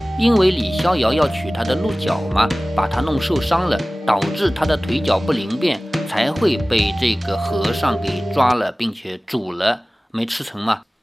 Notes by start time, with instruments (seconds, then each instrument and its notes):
Already playing: fingered electric bass D#2, vibraphone G5
0.36 vibraphone D#5, ride
0.59 vibraphone G3 D#4 D#5, ride
0.79 snare, ride
1.22 fingered electric bass F2, vibraphone F5, snare, ride
1.64 vibraphone G3 D#4 A#4 D#5, ride
1.89 fingered electric bass G2, snare
2.08 snare, open hi-hat
2.31 kick
2.50 fingered electric bass D#2, vibraphone D5, snare, ride
2.93 kick, ride
3.18 snare
3.36 vibraphone D5, kick, ride
3.79 snare, ride
4.02 vibraphone G3 D#4 D5
4.22 snare, ride
4.45 kick
4.64 fingered electric bass F2, kick, ride
4.89 snare
5.08 ride
5.32 snare
5.50 ride
5.74 ride
5.93 vibraphone G3 D#4 D5, snare, ride
6.17 ride
6.36 fingered electric bass G2, snare, ride
6.60 kick
6.79 fingered electric bass F2, vibraphone G5, kick, ride
7.21 vibraphone F5, ride
7.45 vibraphone G4 G#4 D#5, ride
7.64 snare, ride
8.07 fingered electric bass G2, snare, ride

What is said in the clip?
因为李逍遥要取他的鹿角嘛，把他弄受伤了，导致他的腿脚不灵便，才会被这个和尚给抓了，并且煮了，没吃成嘛。